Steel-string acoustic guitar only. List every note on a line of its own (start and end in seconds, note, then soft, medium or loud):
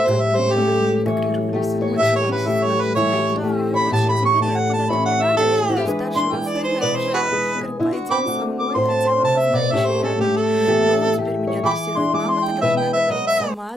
0.00 0.12 A3 medium
0.07 1.99 A2 medium
0.07 1.54 G4 medium
0.38 0.57 C#4 medium
0.56 1.53 A3 medium
0.56 2.03 C#4 medium
1.05 2.96 E3 medium
1.05 1.81 C#5 medium
1.53 2.03 A3 medium
1.53 2.00 G4 medium
1.82 2.03 C#5 medium
2.00 3.90 A2 medium
2.00 2.47 G4 medium
2.29 3.89 C#4 medium
2.47 3.42 A3 medium
2.47 2.96 G4 medium
2.96 4.89 E3 medium
2.96 3.12 E4 medium
3.12 3.43 G4 medium
3.43 3.89 A3 medium
3.43 3.90 G4 medium
3.74 3.90 C#5 medium
3.91 5.85 A2 medium
3.91 4.39 G4 medium
4.22 5.83 C#4 medium
4.40 5.36 A3 medium
4.40 5.37 G4 medium
4.89 5.83 E3 medium
4.89 5.84 C#5 medium
5.38 5.83 A3 medium
5.38 5.67 G4 medium
5.69 5.77 E4 medium
5.77 5.85 G4 soft
5.85 7.76 E3 medium
5.85 6.31 G#3 medium
5.85 6.15 D4 medium
5.85 6.31 G#4 medium
5.85 6.81 B4 medium
6.16 7.76 D4 medium
6.32 7.29 G#3 medium
6.32 7.29 G#4 medium
6.82 7.76 B2 medium
6.82 7.76 B4 medium
7.31 7.76 G#3 medium
7.31 7.60 G#4 medium
7.61 7.76 G#4 medium
7.80 9.72 D3 medium
7.80 7.93 E4 medium
7.93 8.26 F#4 medium
8.10 9.72 C4 medium
8.27 9.69 A3 medium
8.27 9.70 F#4 medium
8.75 9.23 A2 medium
8.75 9.70 C5 medium
9.23 9.52 C3 medium
9.53 9.71 B2 medium
9.73 11.66 A2 medium
9.73 10.18 A3 medium
9.73 10.01 C#4 medium
9.73 10.67 G4 medium
9.73 11.46 C#5 medium
10.03 10.19 C#4 medium
10.19 11.16 A3 medium
10.19 11.63 C#4 medium
10.67 11.63 E3 medium
10.67 11.16 G4 medium
11.18 11.63 A3 medium
11.18 11.64 G4 medium
11.47 11.63 C#5 medium
11.64 13.09 E3 medium
11.64 12.13 G#4 medium
11.97 13.54 D4 medium
12.13 13.39 G#3 medium
12.13 13.54 G#4 medium
12.62 13.54 B2 medium
12.62 13.54 B4 medium
13.10 13.40 F#3 medium
13.40 13.54 G#3 medium